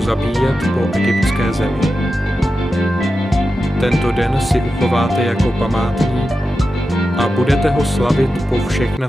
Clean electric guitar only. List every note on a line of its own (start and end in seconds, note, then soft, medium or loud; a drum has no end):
0.05 muted clean electric guitar stroke soft
0.19 0.50 A#3 medium
0.19 0.48 D4 medium
0.19 0.48 A4 medium
0.48 0.64 A#3 medium
0.48 0.65 D4 medium
0.48 0.66 A4 medium
0.64 0.93 G3 medium
0.64 0.94 A#3 medium
0.64 0.94 D4 medium
0.64 0.96 A4 medium
0.93 1.22 G3 medium
0.93 1.10 A#3 medium
0.93 1.09 D4 medium
0.93 1.08 A4 medium
1.08 1.23 A#3 medium
1.08 1.22 D4 medium
1.08 1.24 A4 medium
1.22 1.50 G3 medium
1.22 1.39 C4 medium
1.22 1.37 F4 medium
1.22 1.36 A4 medium
1.37 1.52 C4 medium
1.37 1.53 F4 medium
1.37 1.53 A4 medium
1.51 1.80 G3 medium
1.51 1.81 C4 medium
1.51 1.82 F4 medium
1.51 1.83 A4 medium
1.81 2.12 G3 medium
1.81 2.00 C4 medium
1.81 1.98 F4 medium
1.81 1.96 A4 medium
1.96 2.12 C4 medium
1.96 2.12 F4 medium
1.96 2.13 A4 medium
2.12 muted clean electric guitar stroke soft
2.26 2.58 C4 soft
2.26 2.57 F4 medium
2.26 2.56 A4 medium
2.56 2.72 C4 medium
2.56 2.73 F4 medium
2.56 2.74 A4 medium
2.71 3.00 G3 medium
2.71 3.01 C4 medium
2.71 3.03 F4 medium
2.71 3.04 A4 medium
3.01 3.30 G3 medium
3.01 3.18 C4 medium
3.01 3.17 F4 medium
3.01 3.15 A4 medium
3.15 3.31 C4 medium
3.15 3.32 F4 medium
3.15 3.33 A4 medium
3.30 3.60 G3 medium
3.30 3.49 C4 medium
3.30 3.48 F4 medium
3.30 3.46 A4 medium
3.46 3.61 C4 medium
3.46 3.62 F4 medium
3.46 3.64 A4 medium
3.61 3.90 G3 medium
3.61 3.91 C4 medium
3.61 3.93 F4 medium
3.61 3.93 A4 medium
3.91 4.21 G3 medium
3.91 4.08 C4 medium
3.91 4.06 F4 medium
3.91 4.04 A4 medium
4.04 4.21 C4 medium
4.04 4.22 F4 medium
4.04 4.22 A4 medium
4.21 muted clean electric guitar stroke soft
4.36 4.68 C4 medium
4.36 4.66 F4 medium
4.36 4.64 A4 medium
4.65 4.80 C4 medium
4.65 4.81 F4 medium
4.65 4.83 A4 medium
4.80 5.09 G3 medium
4.80 5.10 C4 medium
4.80 5.11 F4 medium
4.80 5.12 A4 medium
5.10 5.38 G3 medium
5.10 5.27 C4 medium
5.10 5.26 F4 medium
5.10 5.24 A4 loud
5.25 5.40 C4 medium
5.25 5.41 F4 medium
5.25 5.42 A4 medium
5.39 5.69 G3 medium
5.39 5.57 C4 medium
5.39 5.56 F4 medium
5.39 5.54 A4 medium
5.54 5.71 C4 medium
5.54 5.72 F4 medium
5.54 5.73 A4 medium
5.70 5.98 G3 medium
5.70 5.99 C4 medium
5.70 6.01 F4 medium
5.70 6.02 A4 medium
5.99 6.30 G3 medium
5.99 6.18 C4 medium
5.99 6.16 F4 medium
5.99 6.15 A4 medium
6.16 6.30 C4 medium
6.16 6.30 F4 medium
6.16 6.31 A4 medium
6.30 muted clean electric guitar stroke soft
6.46 6.76 C4 medium
6.46 6.75 F4 medium
6.46 6.74 A4 medium
6.75 6.89 C4 medium
6.75 6.90 F4 medium
6.75 6.91 A4 medium
6.90 7.18 G3 medium
6.90 7.19 C4 medium
6.90 7.20 F4 medium
6.90 7.20 A4 medium
7.19 7.48 G3 medium
7.19 7.36 C4 medium
7.19 7.34 F4 medium
7.19 7.33 A4 medium
7.34 7.48 C4 medium
7.34 7.50 F4 medium
7.34 7.51 A4 medium
7.49 7.77 G3 medium
7.49 7.66 C4 medium
7.49 7.65 F4 medium
7.49 7.63 A4 medium
7.64 7.78 C4 medium
7.64 7.79 F4 medium
7.64 7.79 A4 medium
7.78 8.08 G3 medium
7.78 8.08 C4 medium
7.78 8.10 F4 medium
7.78 8.10 A4 medium
8.09 8.38 G3 medium
8.09 8.25 C4 medium
8.09 8.23 F4 medium
8.09 8.22 A4 medium
8.23 8.37 C4 medium
8.23 8.39 F4 medium
8.23 8.38 A4 medium
8.39 muted clean electric guitar stroke soft
8.52 8.84 C4 soft
8.52 8.83 F4 medium
8.52 8.81 A4 medium
8.82 8.97 C4 medium
8.82 8.97 F4 medium
8.82 8.97 A4 medium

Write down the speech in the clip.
zabíjet po egyptské zemi. Tento den si uchováte jako památný a budete ho slavit po všechna